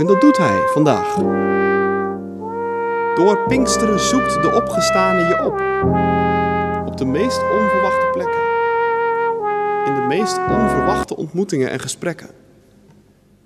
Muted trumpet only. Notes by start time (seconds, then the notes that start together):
0.05 C5
0.83 G#4
1.24 G4
2.41 A#4
3.58 D5
4.73 E5
5.51 G4
5.90 G#4
7.06 C5
8.22 A#4
9.40 G#4
10.18 F#4